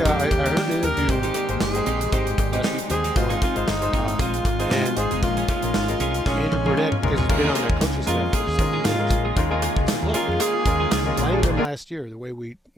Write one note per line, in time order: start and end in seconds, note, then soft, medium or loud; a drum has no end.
0.00 1.07 D#3 medium
0.00 1.11 D#3 medium
0.00 0.05 G3 medium
0.00 1.05 A#3 medium
0.00 0.05 D4 medium
0.00 0.06 D#4 medium
0.00 1.07 G4 medium
0.00 1.10 G4 medium
0.00 0.06 A#4 medium
0.00 1.07 D5 medium
0.05 0.25 F2 medium
0.05 0.36 G3 medium
0.05 0.21 A#3 medium
0.05 0.36 D4 medium
0.05 0.19 D4 medium
0.05 0.36 D#4 medium
0.05 0.18 G4 medium
0.05 0.86 G4 medium
0.05 0.37 A#4 medium
0.05 kick loud
0.05 closed hi-hat medium
0.05 cowbell medium
0.20 muted clean electric guitar stroke soft
0.20 closed hi-hat soft
0.31 0.51 D#2 medium
0.31 muted clean electric guitar stroke soft
0.31 kick medium
0.31 closed hi-hat medium
0.31 cowbell medium
0.45 0.75 G3 medium
0.45 0.56 A#3 medium
0.45 0.76 D4 medium
0.45 0.56 D4 medium
0.45 0.76 D#4 medium
0.45 0.55 G4 medium
0.45 0.76 A#4 medium
0.45 closed hi-hat medium
0.57 0.68 D#3 medium
0.57 0.72 A#3 medium
0.57 0.71 D4 medium
0.57 0.70 G4 medium
0.57 snare loud
0.57 cowbell medium
0.71 muted clean electric guitar stroke soft
0.71 closed hi-hat medium
0.82 0.94 D#2 medium
0.82 1.04 G3 medium
0.82 1.04 D4 medium
0.82 1.04 D#4 medium
0.82 1.04 A#4 medium
0.82 1.11 A#4 loud
0.82 muted clean electric guitar stroke soft
0.82 closed hi-hat medium
0.97 1.06 D#2 medium
0.97 1.08 A#3 soft
0.97 1.07 D4 medium
0.97 1.07 G4 medium
0.97 closed hi-hat soft
1.09 1.28 G#1 loud
1.09 1.83 G#2 medium
1.09 1.40 G#3 medium
1.09 7.26 G#3 medium
1.09 3.14 C4 medium
1.09 1.40 D#4 medium
1.09 1.61 G4 medium
1.09 1.40 G4 medium
1.09 1.40 C5 medium
1.09 3.14 G5 medium
1.09 muted clean electric guitar stroke soft
1.09 kick loud
1.09 closed hi-hat medium
1.09 cowbell medium
1.23 1.34 C4 medium
1.23 1.35 D#4 medium
1.23 1.35 G4 medium
1.23 closed hi-hat soft
1.34 1.47 C4 medium
1.34 1.47 D#4 medium
1.34 1.48 G4 medium
1.34 closed hi-hat medium
1.34 cowbell medium
1.49 1.58 G#1 medium
1.49 1.69 G#3 medium
1.49 1.69 D#4 medium
1.49 1.69 G4 medium
1.49 1.69 C5 medium
1.49 muted clean electric guitar stroke soft
1.49 closed hi-hat soft
1.60 1.80 G1 medium
1.60 2.15 G#4 medium
1.60 muted clean electric guitar stroke soft
1.60 snare loud
1.60 cowbell medium
1.75 2.05 G#3 medium
1.75 2.05 D#4 medium
1.75 2.05 C5 medium
1.75 2.05 G5 medium
1.75 muted clean electric guitar stroke soft
1.75 closed hi-hat soft
1.86 2.06 A#1 medium
1.86 2.02 C4 medium
1.86 2.01 D#4 medium
1.86 2.00 G4 medium
1.86 closed hi-hat medium
2.01 muted clean electric guitar stroke soft
2.01 closed hi-hat soft
2.12 2.32 G#1 medium
2.12 2.43 G#3 medium
2.12 2.28 C4 medium
2.12 2.43 D#4 medium
2.12 2.27 D#4 medium
2.12 2.43 G4 medium
2.12 2.26 G4 medium
2.12 2.64 G4 medium
2.12 2.44 C5 medium
2.12 kick medium
2.12 closed hi-hat medium
2.12 cowbell medium
2.27 muted clean electric guitar stroke soft
2.27 closed hi-hat soft
2.38 2.58 G#1 medium
2.38 muted clean electric guitar stroke soft
2.38 kick medium
2.38 closed hi-hat medium
2.38 cowbell medium
2.52 2.82 G#3 medium
2.52 2.63 C4 medium
2.52 2.82 D#4 medium
2.52 2.63 D#4 medium
2.52 2.62 G4 medium
2.52 2.83 G4 medium
2.52 2.83 C5 medium
2.52 closed hi-hat soft
2.64 2.79 C4 medium
2.64 2.78 D#4 medium
2.64 2.77 G4 medium
2.64 snare loud
2.64 cowbell medium
2.78 muted clean electric guitar stroke soft
2.78 closed hi-hat medium
2.90 3.10 D#2 medium
2.90 3.11 G#3 medium
2.90 3.11 D#4 medium
2.90 3.11 G4 medium
2.90 3.18 G#4 loud
2.90 3.11 C5 medium
2.90 muted clean electric guitar stroke soft
2.90 closed hi-hat medium
3.04 3.15 C4 soft
3.04 3.14 D#4 medium
3.04 3.14 G4 medium
3.04 closed hi-hat soft
3.15 3.35 G#1 loud
3.15 3.90 G#2 medium
3.15 3.46 G#3 medium
3.15 3.47 D#4 medium
3.15 5.21 D#4 medium
3.15 5.21 F4 medium
3.15 3.47 F4 medium
3.15 3.42 F4 loud
3.15 3.47 C5 medium
3.15 muted clean electric guitar stroke soft
3.15 kick loud
3.15 closed hi-hat medium
3.15 cowbell medium
3.29 3.40 C4 medium
3.29 3.41 D#4 medium
3.29 3.41 G#4 medium
3.29 closed hi-hat soft
3.41 3.53 C4 medium
3.41 3.54 D#4 medium
3.41 3.70 F4 medium
3.41 3.54 G#4 medium
3.41 kick medium
3.41 closed hi-hat medium
3.41 cowbell medium
3.55 3.65 G#1 medium
3.55 3.75 G#3 medium
3.55 3.75 D#4 medium
3.55 3.76 F4 medium
3.55 3.76 C5 medium
3.55 muted clean electric guitar stroke soft
3.55 closed hi-hat soft
3.67 3.87 G1 medium
3.67 4.22 D#4 medium
3.67 muted clean electric guitar stroke soft
3.67 snare medium
3.67 cowbell medium
3.81 4.11 G#3 medium
3.81 4.12 D#4 medium
3.81 4.12 F4 medium
3.81 4.12 C5 medium
3.81 muted clean electric guitar stroke medium
3.81 closed hi-hat soft
3.93 4.13 G1 medium
3.93 4.08 C4 medium
3.93 4.07 D#4 loud
3.93 4.06 G#4 loud
3.93 kick medium
3.93 closed hi-hat medium
4.08 muted clean electric guitar stroke soft
4.08 closed hi-hat soft
4.19 4.39 A#1 medium
4.19 4.50 G#3 medium
4.19 4.34 C4 medium
4.19 4.50 D#4 medium
4.19 4.33 D#4 medium
4.19 4.50 F4 medium
4.19 4.99 F4 loud
4.19 4.32 G#4 loud
4.19 4.50 C5 medium
4.19 kick medium
4.19 closed hi-hat medium
4.19 cowbell medium
4.33 muted clean electric guitar stroke soft
4.33 closed hi-hat soft
4.45 4.65 G#1 medium
4.45 muted clean electric guitar stroke soft
4.45 kick medium
4.45 closed hi-hat medium
4.45 cowbell medium
4.59 4.89 G#3 medium
4.59 4.69 C4 medium
4.59 4.89 D#4 medium
4.59 4.70 D#4 medium
4.59 4.89 F4 medium
4.59 4.69 G#4 medium
4.59 4.90 C5 medium
4.59 closed hi-hat soft
4.70 4.82 G#2 medium
4.70 4.86 C4 medium
4.70 4.85 D#4 medium
4.70 4.84 G#4 medium
4.70 snare loud
4.70 cowbell medium
4.85 muted clean electric guitar stroke soft
4.85 closed hi-hat medium
4.96 5.08 G#1 medium
4.96 5.17 G#3 medium
4.96 5.18 D#4 medium
4.96 5.18 F4 medium
4.96 5.22 G#4 medium
4.96 5.18 C5 medium
4.96 muted clean electric guitar stroke soft
4.96 closed hi-hat medium
5.11 5.20 F1 medium
5.11 5.22 C4 soft
5.11 5.21 D#4 medium
5.11 5.21 G#4 medium
5.11 closed hi-hat soft
5.23 5.42 A#1 loud
5.23 5.97 A#2 medium
5.23 5.53 G#3 medium
5.23 7.28 A#3 medium
5.23 7.28 C#4 medium
5.23 5.54 C#4 medium
5.23 5.47 F4 medium
5.23 5.54 F4 medium
5.23 5.54 A#4 medium
5.23 muted clean electric guitar stroke soft
5.23 kick loud
5.23 closed hi-hat medium
5.23 cowbell medium
5.37 5.47 C#4 medium
5.37 5.48 F4 medium
5.37 5.48 G#4 medium
5.37 closed hi-hat soft
5.48 5.61 C#4 medium
5.48 6.28 F4 medium
5.48 5.61 F4 medium
5.48 5.61 G#4 medium
5.48 kick medium
5.48 closed hi-hat medium
5.48 cowbell medium
5.62 5.72 A#1 medium
5.62 5.82 G#3 medium
5.62 5.83 C#4 medium
5.62 5.83 F4 medium
5.62 5.83 A#4 medium
5.62 muted clean electric guitar stroke medium
5.62 closed hi-hat soft
5.74 5.94 G#1 medium
5.74 muted clean electric guitar stroke soft
5.74 snare medium
5.74 cowbell medium
5.88 6.18 G#3 medium
5.88 6.19 C#4 medium
5.88 6.19 F4 medium
5.88 6.19 A#4 medium
5.88 muted clean electric guitar stroke soft
5.88 closed hi-hat soft
6.00 6.19 C2 medium
6.00 6.15 C#4 medium
6.00 6.14 F4 medium
6.00 6.13 G#4 medium
6.00 closed hi-hat medium
6.14 muted clean electric guitar stroke soft
6.14 closed hi-hat soft
6.25 6.46 A#1 medium
6.25 6.57 G#3 medium
6.25 6.57 C#4 medium
6.25 6.41 C#4 medium
6.25 7.04 C#4 medium
6.25 6.57 F4 medium
6.25 6.40 F4 medium
6.25 6.57 G#4 medium
6.25 6.39 G#4 medium
6.25 kick medium
6.25 snare medium
6.25 cowbell medium
6.40 muted clean electric guitar stroke soft
6.52 6.72 A#1 medium
6.52 muted clean electric guitar stroke soft
6.52 high tom medium
6.52 cowbell medium
6.66 6.96 G#3 medium
6.66 6.96 C#4 medium
6.66 6.77 C#4 soft
6.66 6.76 F4 medium
6.66 6.96 F4 medium
6.66 6.76 G#4 medium
6.66 6.97 A#4 medium
6.66 high tom medium
6.77 6.93 C#4 medium
6.77 6.92 F4 medium
6.77 6.91 G#4 medium
6.77 cowbell medium
6.92 muted clean electric guitar stroke soft
6.92 mid tom medium
7.03 7.23 A#1 medium
7.03 7.24 G#3 medium
7.03 7.24 C#4 medium
7.03 7.25 F4 medium
7.03 7.25 A#4 medium
7.03 muted clean electric guitar stroke soft
7.03 floor tom loud
7.18 7.28 C#4 medium
7.18 7.28 F4 medium
7.18 7.28 G#4 medium
7.18 floor tom medium
7.29 7.49 D#2 loud
7.29 8.03 D#3 medium
7.29 11.14 D#3 medium
7.29 7.40 G#3 medium
7.29 11.65 A#3 medium
7.29 7.41 C#4 medium
7.29 11.14 F4 medium
7.29 7.41 F4 medium
7.29 11.14 G#4 medium
7.29 7.41 A#4 medium
7.29 muted clean electric guitar stroke soft
7.29 kick loud
7.29 crash medium
7.29 cowbell medium
7.43 7.94 G#3 medium
7.43 7.54 A#3 medium
7.43 7.94 C#4 medium
7.43 7.94 F4 medium
7.43 7.54 F4 medium
7.43 7.55 G#4 medium
7.43 7.94 A#4 medium
7.55 7.67 A#3 medium
7.55 7.68 F4 medium
7.55 7.68 G#4 medium
7.55 closed hi-hat medium
7.55 cowbell medium
7.70 7.78 D#2 medium
7.70 muted clean electric guitar stroke soft
7.70 kick medium
7.81 8.01 C#2 medium
7.81 muted clean electric guitar stroke soft
7.81 snare loud
7.81 closed hi-hat medium
7.81 cowbell medium
7.96 muted clean electric guitar stroke soft
8.06 8.27 F2 medium
8.06 8.48 G#3 medium
8.06 8.22 A#3 medium
8.06 8.49 C#4 medium
8.06 8.49 F4 medium
8.06 8.21 F4 medium
8.06 8.36 F4 medium
8.06 8.20 G#4 loud
8.06 8.49 A#4 medium
8.06 closed hi-hat medium
8.21 muted clean electric guitar stroke soft
8.33 8.48 A#3 medium
8.33 8.47 F4 medium
8.33 8.46 G#4 medium
8.33 8.88 G#4 loud
8.33 kick medium
8.33 closed hi-hat medium
8.33 cowbell medium
8.47 8.56 D#2 medium
8.47 muted clean electric guitar stroke soft
8.58 8.78 D#3 loud
8.58 8.89 G#3 medium
8.58 8.90 C#4 medium
8.58 8.90 F4 medium
8.58 8.90 A#4 medium
8.58 muted clean electric guitar stroke soft
8.58 kick medium
8.58 closed hi-hat medium
8.73 8.83 A#3 medium
8.73 8.83 F4 medium
8.73 8.83 G#4 medium
8.84 9.12 G#2 medium
8.84 9.00 A#3 medium
8.84 8.99 F4 medium
8.84 9.26 F4 medium
8.84 8.98 G#4 medium
8.84 snare loud
8.84 closed hi-hat medium
8.84 cowbell medium
8.98 9.29 G#3 medium
8.98 9.29 C#4 medium
8.98 9.29 F4 medium
8.98 9.29 A#4 medium
8.98 muted clean electric guitar stroke soft
9.11 9.30 A#1 medium
9.11 muted clean electric guitar stroke soft
9.11 kick medium
9.11 closed hi-hat medium
9.25 9.35 A#3 soft
9.25 9.35 F4 medium
9.25 9.35 G#4 medium
9.36 9.67 D#2 loud
9.36 10.10 D#3 medium
9.36 9.47 G#3 medium
9.36 9.48 C#4 medium
9.36 9.48 F4 medium
9.36 9.48 A#4 medium
9.36 muted clean electric guitar stroke soft
9.36 kick loud
9.36 closed hi-hat medium
9.36 cowbell medium
9.50 10.01 G#3 medium
9.50 9.61 A#3 medium
9.50 10.01 C#4 medium
9.50 10.01 F4 medium
9.50 9.62 F4 medium
9.50 9.63 G#4 medium
9.50 10.01 A#4 loud
9.62 9.75 A#3 medium
9.62 9.75 F4 medium
9.62 9.75 G#4 medium
9.62 closed hi-hat medium
9.62 cowbell medium
9.76 9.85 C#2 medium
9.76 muted clean electric guitar stroke soft
9.76 kick medium
9.88 muted clean electric guitar stroke soft
9.88 snare medium
9.88 closed hi-hat medium
9.88 cowbell medium
10.03 10.11 D#2 medium
10.03 muted clean electric guitar stroke soft
10.13 10.55 G#3 medium
10.13 10.29 A#3 medium
10.13 10.56 C#4 medium
10.13 10.56 F4 medium
10.13 10.43 F4 medium
10.13 10.28 F4 medium
10.13 10.27 G#4 medium
10.13 10.56 A#4 medium
10.13 closed hi-hat medium
10.28 10.37 F2 medium
10.28 muted clean electric guitar stroke soft
10.40 10.55 A#3 medium
10.40 10.54 F4 medium
10.40 10.92 G#4 loud
10.40 10.53 G#4 medium
10.40 closed hi-hat medium
10.40 cowbell medium
10.54 muted clean electric guitar stroke soft
10.65 10.85 D#2 medium
10.65 10.96 G#3 medium
10.65 10.97 C#4 medium
10.65 10.97 F4 medium
10.65 10.97 A#4 medium
10.65 muted clean electric guitar stroke soft
10.65 kick medium
10.65 closed hi-hat medium
10.80 10.90 A#3 medium
10.80 10.90 F4 medium
10.80 10.90 G#4 medium
10.91 11.11 C#2 medium
10.91 11.07 A#3 medium
10.91 11.05 F4 medium
10.91 11.30 G#4 medium
10.91 11.05 G#4 loud
10.91 snare loud
10.91 closed hi-hat medium
10.91 cowbell medium
11.06 11.15 G#3 medium
11.06 11.18 C#4 medium
11.06 11.16 F4 medium
11.06 11.17 A#4 medium
11.06 muted clean electric guitar stroke soft
11.17 11.56 A#1 loud
11.17 11.65 A#2 medium
11.17 11.49 G#3 medium
11.17 11.49 D4 medium
11.17 11.49 F4 medium
11.17 11.49 A#4 medium
11.17 muted clean electric guitar stroke soft
11.17 closed hi-hat medium
11.32 11.42 A#3 medium
11.32 11.42 D4 medium
11.32 11.42 G#4 medium
11.43 muted clean electric guitar stroke soft
11.43 kick loud
11.43 closed hi-hat medium
11.43 cowbell medium
11.57 11.65 G#3 medium
11.57 11.65 A#3 medium
11.57 11.65 D4 medium
11.57 11.65 F4 medium
11.57 11.65 G#4 medium
11.57 11.65 A#4 loud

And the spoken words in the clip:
Uh, I, I heard an interview. I don't know, last week, week before, uh, and Andrew Brunette, because he's been on that coaching staff for several years, he said, "Look, playing them last year, the way we